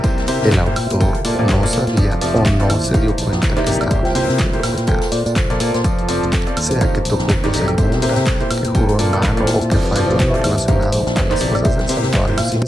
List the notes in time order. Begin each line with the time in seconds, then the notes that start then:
Already playing: A#4 D5 G5
0.04 C2 C3 A#3 E4 G4 C5, kick, closed hi-hat, tambourine
0.18 snare, closed hi-hat
0.23 C5, open hi-hat
0.28 C3 A#3 E4 G4 C5, open hi-hat
0.42 C3, snare
0.52 C2, kick, snare, clap, closed hi-hat, tambourine
0.66 A#2 A#3 E4 G4 C5, closed hi-hat
0.76 A#2 F4, open hi-hat, tambourine, high woodblock
0.90 A#2, closed hi-hat
1.00 A#1 A#2 A#3 F4 A4 G5, kick, closed hi-hat, tambourine
1.11 D5, closed hi-hat
1.25 A#2 A#3 F4 A4 D5, open hi-hat, tambourine
1.32 A5
1.39 A#2 A#3 F4 A4 D5
1.49 A#1, kick, snare, clap, open hi-hat, tambourine
1.63 A#2 A#3 F4 A4 D5, snare, closed hi-hat
1.73 A#2, open hi-hat, tambourine
1.87 A#2, snare, closed hi-hat
1.97 F2 F3 C4 F4 A4 D5, kick, closed hi-hat, tambourine, shaker
2.11 closed hi-hat, shaker
2.21 F1 F3 C4 F4 A4 C5 D5, open hi-hat, tambourine, shaker
2.36 F1, shaker
2.46 F2, kick, snare, clap, closed hi-hat, tambourine, shaker
2.60 C4 F4 A4 D5, closed hi-hat, shaker
2.70 D#2 D#4, open hi-hat, tambourine, high woodblock, shaker
2.84 A#1, closed hi-hat, shaker
2.94 D#2 D#3 A#3 D#4 G4 F5, kick, closed hi-hat, tambourine, shaker
3.08 closed hi-hat, shaker
3.13 A#4
3.18 A#1, open hi-hat, tambourine, shaker
3.25 G5
3.32 A#1, snare, shaker
3.42 D#2, kick, snare, clap, closed hi-hat, tambourine, shaker
3.56 D#3 A#3 D#4 G4 C5 D5, snare, clap, closed hi-hat, shaker
3.66 A#1 C3 A#3 D#4 G4 D5, open hi-hat, tambourine, shaker
3.81 A#1 D5, closed hi-hat, high woodblock, shaker
3.91 C2 C3 A#3 E4 G4 C5, kick, closed hi-hat, tambourine, shaker
4.05 G5, snare, closed hi-hat, shaker
4.15 C3 A#3 E4 G4 C5 G5, open hi-hat, shaker
4.25 C3 C5, snare
4.30 shaker
4.39 C2, kick, snare, clap, closed hi-hat, tambourine, shaker
4.53 A#2 A#3 E4 G4 C5, closed hi-hat, shaker
4.63 A#2 F4, snare, open hi-hat, tambourine, high woodblock, shaker
4.77 A#2, snare, closed hi-hat, shaker
4.87 A#1 A#2 A#3 F4 A4 G5, kick, closed hi-hat, tambourine, shaker
5.01 snare, closed hi-hat, tambourine, shaker
5.12 A#2 D5, snare, open hi-hat, shaker
5.19 D5 A5
5.26 A#2 D5, tambourine, shaker
5.35 A#1, kick, snare, clap, closed hi-hat, tambourine, shaker
5.50 A#2 A#3 F4 A4 D5, snare, closed hi-hat, shaker
5.60 A#2 A#3 F4 A4 D5, open hi-hat, tambourine, shaker
5.74 A#2 C5, snare, closed hi-hat, shaker
5.84 F2 F3 C4 F4 A4 D5, kick, closed hi-hat, tambourine, shaker
5.99 closed hi-hat, shaker
6.08 F1 F3 C4 F4 A4 D5, open hi-hat, tambourine, shaker
6.19 F1 C5
6.23 shaker
6.33 F2, kick, snare, clap, closed hi-hat, tambourine, shaker
6.46 C4 F4 A4 D5, closed hi-hat, shaker
6.57 D#2 D#4, open hi-hat, tambourine, high woodblock, shaker
6.71 A#1, closed hi-hat, shaker
6.81 D#2 D#3 A#3 D#4 G4 F5, kick, closed hi-hat, tambourine, shaker
6.95 closed hi-hat, shaker
7.00 A#4
7.05 A#1, open hi-hat, tambourine, shaker
7.13 G5
7.19 A#1, snare, shaker
7.29 D#2, kick, snare, clap, closed hi-hat, tambourine, shaker
7.44 D#3 A#3 D#4 G4 D5, snare, clap, closed hi-hat, shaker
7.54 A#1 C3 A#3 D#4 G4 D5, open hi-hat, tambourine, shaker
7.68 A#1, closed hi-hat, high woodblock, shaker
7.78 C2 C3 A#3 E4 G4 C5, kick, closed hi-hat, tambourine, shaker
7.92 snare, closed hi-hat, shaker
8.02 C3 A#3 E4 G4 C5, open hi-hat, shaker
8.12 C5
8.16 C3, snare, closed hi-hat, shaker
8.26 C2, kick, snare, clap, closed hi-hat, tambourine, shaker
8.40 A#2 A#3 E4 G4 C5, closed hi-hat, shaker
8.50 A#2 F4, open hi-hat, tambourine, high woodblock, shaker
8.64 A#2, closed hi-hat, shaker
8.75 A#1 A#2 A#3 F4 A4 G5, kick, closed hi-hat, tambourine, shaker
8.88 D5, closed hi-hat, shaker
8.99 A#2 A#3 F4 A4 D5, open hi-hat, tambourine, shaker
9.06 A5
9.13 A#2 A#3 F4 A4 D5, closed hi-hat, high woodblock, shaker
9.23 A#1, kick, clap, open hi-hat, tambourine, shaker
9.37 A#2 A#3 F4 A4 D5, closed hi-hat, shaker
9.47 A#2, snare, open hi-hat, tambourine, shaker
9.61 A#2, closed hi-hat, shaker
9.71 F2 F3 C4 F4 A4 D5, kick, closed hi-hat, tambourine, crash, shaker
9.86 closed hi-hat, shaker
9.96 F1 F3 C4 F4 A4 D5, open hi-hat, tambourine, shaker
10.05 C5
10.10 F1, shaker
10.19 kick, snare, clap, closed hi-hat, tambourine, shaker
10.34 C4 F4 A4 D5, closed hi-hat, shaker
10.44 D#2 D#4, open hi-hat, tambourine, high woodblock, shaker
10.58 A#1, closed hi-hat, shaker
10.68 D#2 D#3 A#3 D#4 G4 F5, kick, closed hi-hat, tambourine, shaker
10.82 A#4, closed hi-hat, shaker
10.92 A#1, open hi-hat, tambourine, shaker
11.00 G5
11.07 A#1, snare, shaker
11.16 D#2, kick, snare, clap, closed hi-hat, tambourine, shaker
11.31 D#3 A#3 D#4 G4 C5 D5, snare, clap, closed hi-hat, shaker
11.40 A#1 C3 A#3 D#4 G4 D5, open hi-hat, tambourine, shaker
11.55 A#1 D5, closed hi-hat, high woodblock, shaker
11.65 C2 C3 A#3 E4 G4 C5, kick, closed hi-hat, tambourine, shaker
11.79 snare, closed hi-hat, shaker
11.89 C3 A#3 E4 G4 C5, open hi-hat, shaker
11.99 C5
12.03 C3, snare, shaker
12.13 C2, kick, snare, clap, closed hi-hat, tambourine, shaker
12.28 A#2 A#3 E4 G4 C5, closed hi-hat, shaker
12.38 A#2 F4 F5, snare, open hi-hat, tambourine, high woodblock, shaker
12.52 A#2, snare, closed hi-hat, shaker